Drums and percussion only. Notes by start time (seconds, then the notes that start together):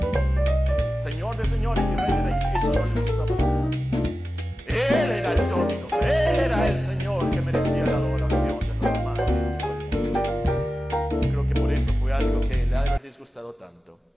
0.01 kick, ride
0.13 kick, ride
0.46 hi-hat pedal, ride
0.66 ride
0.78 kick, ride
1.11 hi-hat pedal, ride
1.32 ride
1.43 kick, ride
1.76 hi-hat pedal, ride
2.08 kick, ride
2.41 hi-hat pedal, ride
2.61 ride
2.73 kick, ride
2.84 snare
2.95 snare
3.06 hi-hat pedal, ride
3.27 ride
3.39 kick, ride
3.72 hi-hat pedal, ride
3.92 snare, ride
4.04 kick, ride
4.25 ride
4.38 hi-hat pedal, ride
4.59 ride
4.70 kick, ride
4.90 snare, ride
5.03 hi-hat pedal
5.24 ride
5.36 kick, ride
5.69 hi-hat pedal, ride
5.89 ride
6.01 kick, ride
6.34 hi-hat pedal, ride
6.66 kick, ride
7.00 hi-hat pedal, ride
7.20 ride
7.32 kick, ride
7.53 snare
7.65 hi-hat pedal, ride
7.85 snare, ride
8.18 ride
8.30 hi-hat pedal, ride
8.49 ride
8.61 kick, ride
8.81 snare
8.94 hi-hat pedal, ride
9.15 ride
9.27 kick, ride
9.59 hi-hat pedal, ride
9.80 ride
9.92 kick, ride
10.03 snare
10.13 snare
10.24 hi-hat pedal, ride
10.45 kick, ride
10.90 hi-hat pedal, ride
11.10 ride
11.22 kick, ride
11.56 hi-hat pedal, ride
11.76 snare, ride
11.87 kick, ride
12.20 hi-hat pedal, ride
12.42 ride
12.53 kick, ride
12.74 snare
12.86 hi-hat pedal, ride